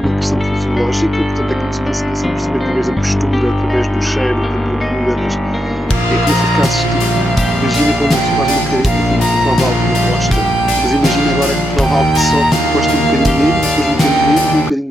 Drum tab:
CC |--------|--------|x-------|--------|
HH |--------|--------|-xxxxxxx|xxxxxxxx|
SD |--------|--------|--o---o-|--o---o-|
BD |--------|--------|o---o---|o---o---|

CC |--------|
HH |xxxxxxxx|
SD |--o---o-|
BD |o---o---|